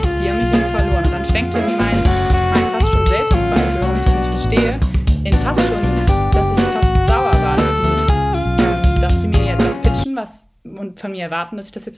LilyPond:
<<
  \new Staff \with { instrumentName = "Clean electric guitar" } { \time 4/4 \key cis \phrygian \tempo 4 = 119 r4 <gis' cis'' eis''>8 r4. <gis' cis'' eis''>8 r8 | \key fis \minor r4 <a' cis'' fis''>8 r4. <a' cis'' fis''>8 r8 | r4 <fis' b' d''>8 r4. <fis' b' d''>8 r8 | r4 <g' b' d''>8 r4. <g' b' d''>8 r8 |
r4 <eis' gis' cis''>8 r4. <eis' gis' cis''>8 r8 | }
  \new Staff \with { instrumentName = "Tenor saxophone" } { \time 4/4 \key cis \phrygian eis'2. eis'4 | \key fis \minor fis'8 fis'4 a'4 eis'4 fis'8~ | fis'4 r2 eis'4 | g'8 g'8 fis'4 g'4 a'4 |
gis'8 eis'2 r4. | }
  \new Staff \with { instrumentName = "Grand piano" } { \time 4/4 \key cis \phrygian << { cis4. a''8 gis''8 fis''8 eis''8 cis''8 | \key fis \minor r1 | b,4. r2 r8 | g4. r2 r8 |
cis4. r2 r8 | } \\ { <cis' eis' gis' eis''>4. r8 <cis' eis' gis' eis''>4 r8 <cis' eis' gis' eis''>8 | <a cis' fis' cis''>4. r4 <fis a cis' cis''>8 r8 <a cis' fis' cis''>8 | <b d' fis' cis'' d''>4. r4 <b d' fis' d''>8 r8 <b d' fis' d''>8 | <b d' g' d''>4. r4 <b d' g' d''>8 r8 <b d' g' e''>8 |
<cis' eis' gis' eis''>4. r4 <cis' eis' gis' eis''>8 r8 <cis' eis' gis' eis''>8 | } >> }
  \new Staff \with { instrumentName = "Clean electric guitar" } { \time 4/4 \key cis \phrygian r1 | \key fis \minor r1 | r1 | r1 |
r2 r8 gis'16 eis'8 cis'8. | }
  \new Staff \with { instrumentName = "Fingered electric bass" } { \clef bass \time 4/4 \key cis \phrygian cis,8. b,,8. cis,4 eis,8. r16 a,,16 g,,16 | \key fis \minor fis,,8 eis,,8. r16 gis,,16 fis,,16 r8 a,,8 cis,8 bis,,8 | b,,8. a,,8. b,,8 d,8 a,,4 b,,8 | g,,8 fis,,8. r16 a,,16 g,,16 r8 b,,8 d,8 d,8 |
cis,8. b,,8. cis,8 eis,8 a,,8. r16 b,,16 g,,16 | }
  \new DrumStaff \with { instrumentName = "Drums" } \drummode { \time 4/4 <hh bd>8 hh8 <hh sn>8 <hh bd>16 bd16 <hh bd>8 <hh bd>8 sn16 sn16 sn16 sn16 | <cymc bd>8 <hh bd>8 <hh sn>8 <hh bd>16 bd16 <hh bd>8 <hh bd>8 <hh sn>16 sn16 hh16 sn16 | <hh bd>8 hh8 <hh sn>8 <hh bd>16 bd16 <hh bd>8 <hh bd>8 <hh sn>16 sn16 hh16 sn16 | <hh bd>8 <hh bd>8 <hh sn>8 <hh bd>16 bd16 <hh bd>8 <hh bd>8 <hh sn>8 hh16 sn16 |
<hh bd>8 hh8 <hh sn>8 <hh bd>16 bd16 <hh bd>8 <hh bd>8 <hh sn>8 <hh bd>16 sn16 | }
>>